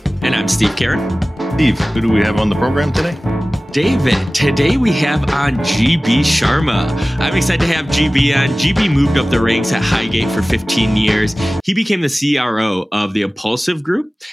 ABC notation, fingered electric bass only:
X:1
M:4/4
L:1/16
Q:"Swing 16ths" 1/4=103
K:F#dor
V:1 name="Fingered electric bass" clef=bass
F,,, z2 A,,, z F,,, z E,,,2 z B,,,2 A,,,2 ^E,,,2 | F,,,2 F,,,3 z A,,,3 z F,,,2 F,, z F,,, ^A,,, | B,,, z2 C,, z B,,, z A,,,2 z D,,2 C,,2 ^A,,,2 | B,,,2 B,,,3 z C,,2 B,, B,, z B,,, z C,, D,, ^E,,, |
F,,, z2 A,,, z F,,, z E,,,2 z B,,,2 A,,,2 ^E,,,2 |]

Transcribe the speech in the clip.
And I'm Steve Karen. Steve, who do we have on the program today? David, today we have on GB Sharma. I'm excited to have GB on. GB moved up the ranks at Highgate for 15 years. He became the CRO of the Impulsive Group,